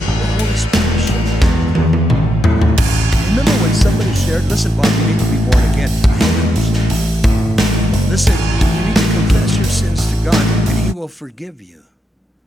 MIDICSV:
0, 0, Header, 1, 3, 480
1, 0, Start_track
1, 0, Tempo, 684151
1, 40, Time_signature, 4, 2, 24, 8
1, 7678, End_track
2, 0, Start_track
2, 0, Title_t, "Picked electric bass"
2, 0, Program_c, 0, 34
2, 54, Note_on_c, 0, 33, 99
2, 457, Note_off_c, 0, 33, 0
2, 525, Note_on_c, 0, 28, 90
2, 727, Note_off_c, 0, 28, 0
2, 766, Note_on_c, 0, 33, 84
2, 968, Note_off_c, 0, 33, 0
2, 995, Note_on_c, 0, 40, 109
2, 1202, Note_off_c, 0, 40, 0
2, 1248, Note_on_c, 0, 40, 81
2, 1449, Note_off_c, 0, 40, 0
2, 1481, Note_on_c, 0, 33, 81
2, 1685, Note_off_c, 0, 33, 0
2, 1718, Note_on_c, 0, 45, 95
2, 1924, Note_off_c, 0, 45, 0
2, 1954, Note_on_c, 0, 33, 98
2, 2187, Note_off_c, 0, 33, 0
2, 2194, Note_on_c, 0, 33, 80
2, 2427, Note_off_c, 0, 33, 0
2, 2440, Note_on_c, 0, 33, 85
2, 2670, Note_off_c, 0, 33, 0
2, 2674, Note_on_c, 0, 33, 93
2, 2907, Note_off_c, 0, 33, 0
2, 2918, Note_on_c, 0, 30, 93
2, 3149, Note_off_c, 0, 30, 0
2, 3158, Note_on_c, 0, 33, 85
2, 3389, Note_off_c, 0, 33, 0
2, 3404, Note_on_c, 0, 33, 79
2, 3633, Note_off_c, 0, 33, 0
2, 3652, Note_on_c, 0, 33, 103
2, 3877, Note_off_c, 0, 33, 0
2, 3880, Note_on_c, 0, 33, 90
2, 4340, Note_off_c, 0, 33, 0
2, 4368, Note_on_c, 0, 40, 95
2, 4595, Note_off_c, 0, 40, 0
2, 4605, Note_on_c, 0, 33, 102
2, 4834, Note_off_c, 0, 33, 0
2, 4844, Note_on_c, 0, 33, 96
2, 5073, Note_off_c, 0, 33, 0
2, 5080, Note_on_c, 0, 45, 88
2, 5311, Note_off_c, 0, 45, 0
2, 5323, Note_on_c, 0, 33, 82
2, 5553, Note_off_c, 0, 33, 0
2, 5561, Note_on_c, 0, 30, 100
2, 5792, Note_off_c, 0, 30, 0
2, 5803, Note_on_c, 0, 33, 94
2, 6033, Note_off_c, 0, 33, 0
2, 6041, Note_on_c, 0, 33, 96
2, 6272, Note_off_c, 0, 33, 0
2, 6283, Note_on_c, 0, 33, 89
2, 6513, Note_off_c, 0, 33, 0
2, 6522, Note_on_c, 0, 33, 93
2, 6752, Note_off_c, 0, 33, 0
2, 6764, Note_on_c, 0, 30, 90
2, 6993, Note_off_c, 0, 30, 0
2, 7003, Note_on_c, 0, 33, 90
2, 7232, Note_off_c, 0, 33, 0
2, 7247, Note_on_c, 0, 33, 87
2, 7474, Note_off_c, 0, 33, 0
2, 7485, Note_on_c, 0, 33, 98
2, 7678, Note_off_c, 0, 33, 0
2, 7678, End_track
3, 0, Start_track
3, 0, Title_t, "Drums"
3, 275, Note_on_c, 9, 51, 72
3, 345, Note_off_c, 9, 51, 0
3, 514, Note_on_c, 9, 51, 104
3, 515, Note_on_c, 9, 38, 111
3, 584, Note_off_c, 9, 51, 0
3, 586, Note_off_c, 9, 38, 0
3, 751, Note_on_c, 9, 51, 71
3, 821, Note_off_c, 9, 51, 0
3, 876, Note_on_c, 9, 38, 30
3, 946, Note_off_c, 9, 38, 0
3, 992, Note_on_c, 9, 38, 68
3, 994, Note_on_c, 9, 36, 111
3, 1063, Note_off_c, 9, 38, 0
3, 1064, Note_off_c, 9, 36, 0
3, 1229, Note_on_c, 9, 48, 79
3, 1299, Note_off_c, 9, 48, 0
3, 1355, Note_on_c, 9, 48, 67
3, 1425, Note_off_c, 9, 48, 0
3, 1473, Note_on_c, 9, 47, 79
3, 1543, Note_off_c, 9, 47, 0
3, 1712, Note_on_c, 9, 43, 105
3, 1782, Note_off_c, 9, 43, 0
3, 1835, Note_on_c, 9, 43, 94
3, 1905, Note_off_c, 9, 43, 0
3, 1947, Note_on_c, 9, 49, 117
3, 1953, Note_on_c, 9, 36, 111
3, 2017, Note_off_c, 9, 49, 0
3, 2023, Note_off_c, 9, 36, 0
3, 2192, Note_on_c, 9, 46, 65
3, 2193, Note_on_c, 9, 36, 83
3, 2262, Note_off_c, 9, 46, 0
3, 2263, Note_off_c, 9, 36, 0
3, 2432, Note_on_c, 9, 46, 97
3, 2433, Note_on_c, 9, 38, 126
3, 2502, Note_off_c, 9, 46, 0
3, 2503, Note_off_c, 9, 38, 0
3, 2675, Note_on_c, 9, 36, 90
3, 2678, Note_on_c, 9, 46, 64
3, 2745, Note_off_c, 9, 36, 0
3, 2748, Note_off_c, 9, 46, 0
3, 2801, Note_on_c, 9, 38, 31
3, 2871, Note_off_c, 9, 38, 0
3, 2917, Note_on_c, 9, 46, 80
3, 2987, Note_off_c, 9, 46, 0
3, 3156, Note_on_c, 9, 46, 67
3, 3226, Note_off_c, 9, 46, 0
3, 3391, Note_on_c, 9, 46, 72
3, 3393, Note_on_c, 9, 38, 117
3, 3461, Note_off_c, 9, 46, 0
3, 3463, Note_off_c, 9, 38, 0
3, 3641, Note_on_c, 9, 46, 61
3, 3711, Note_off_c, 9, 46, 0
3, 3873, Note_on_c, 9, 46, 77
3, 3877, Note_on_c, 9, 36, 107
3, 3943, Note_off_c, 9, 46, 0
3, 3947, Note_off_c, 9, 36, 0
3, 4117, Note_on_c, 9, 46, 61
3, 4187, Note_off_c, 9, 46, 0
3, 4238, Note_on_c, 9, 36, 99
3, 4308, Note_off_c, 9, 36, 0
3, 4354, Note_on_c, 9, 46, 83
3, 4355, Note_on_c, 9, 38, 115
3, 4424, Note_off_c, 9, 46, 0
3, 4426, Note_off_c, 9, 38, 0
3, 4600, Note_on_c, 9, 46, 60
3, 4670, Note_off_c, 9, 46, 0
3, 4722, Note_on_c, 9, 38, 32
3, 4792, Note_off_c, 9, 38, 0
3, 4841, Note_on_c, 9, 46, 83
3, 4911, Note_off_c, 9, 46, 0
3, 5078, Note_on_c, 9, 46, 63
3, 5081, Note_on_c, 9, 36, 90
3, 5148, Note_off_c, 9, 46, 0
3, 5151, Note_off_c, 9, 36, 0
3, 5319, Note_on_c, 9, 46, 87
3, 5320, Note_on_c, 9, 38, 104
3, 5389, Note_off_c, 9, 46, 0
3, 5391, Note_off_c, 9, 38, 0
3, 5568, Note_on_c, 9, 46, 62
3, 5638, Note_off_c, 9, 46, 0
3, 5800, Note_on_c, 9, 49, 97
3, 5802, Note_on_c, 9, 36, 110
3, 5870, Note_off_c, 9, 49, 0
3, 5873, Note_off_c, 9, 36, 0
3, 6042, Note_on_c, 9, 36, 83
3, 6042, Note_on_c, 9, 46, 68
3, 6112, Note_off_c, 9, 36, 0
3, 6112, Note_off_c, 9, 46, 0
3, 6285, Note_on_c, 9, 46, 89
3, 6286, Note_on_c, 9, 38, 120
3, 6355, Note_off_c, 9, 46, 0
3, 6356, Note_off_c, 9, 38, 0
3, 6524, Note_on_c, 9, 36, 85
3, 6524, Note_on_c, 9, 46, 68
3, 6594, Note_off_c, 9, 36, 0
3, 6594, Note_off_c, 9, 46, 0
3, 6651, Note_on_c, 9, 38, 34
3, 6722, Note_off_c, 9, 38, 0
3, 6763, Note_on_c, 9, 46, 86
3, 6833, Note_off_c, 9, 46, 0
3, 7004, Note_on_c, 9, 46, 60
3, 7074, Note_off_c, 9, 46, 0
3, 7242, Note_on_c, 9, 46, 80
3, 7244, Note_on_c, 9, 38, 116
3, 7313, Note_off_c, 9, 46, 0
3, 7314, Note_off_c, 9, 38, 0
3, 7479, Note_on_c, 9, 46, 62
3, 7550, Note_off_c, 9, 46, 0
3, 7678, End_track
0, 0, End_of_file